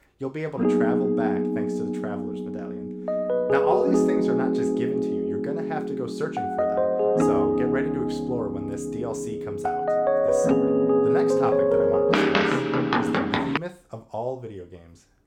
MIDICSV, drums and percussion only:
0, 0, Header, 1, 2, 480
1, 0, Start_track
1, 0, Key_signature, 5, "minor"
1, 0, Tempo, 821918
1, 349, Time_signature, 4, 2, 24, 8
1, 7927, End_track
2, 0, Start_track
2, 0, Title_t, "Drums"
2, 7088, Note_on_c, 9, 38, 46
2, 7146, Note_off_c, 9, 38, 0
2, 7212, Note_on_c, 9, 38, 44
2, 7271, Note_off_c, 9, 38, 0
2, 7309, Note_on_c, 9, 48, 55
2, 7367, Note_off_c, 9, 48, 0
2, 7438, Note_on_c, 9, 48, 54
2, 7497, Note_off_c, 9, 48, 0
2, 7549, Note_on_c, 9, 47, 69
2, 7608, Note_off_c, 9, 47, 0
2, 7677, Note_on_c, 9, 45, 59
2, 7736, Note_off_c, 9, 45, 0
2, 7790, Note_on_c, 9, 43, 78
2, 7848, Note_off_c, 9, 43, 0
2, 7927, End_track
0, 0, End_of_file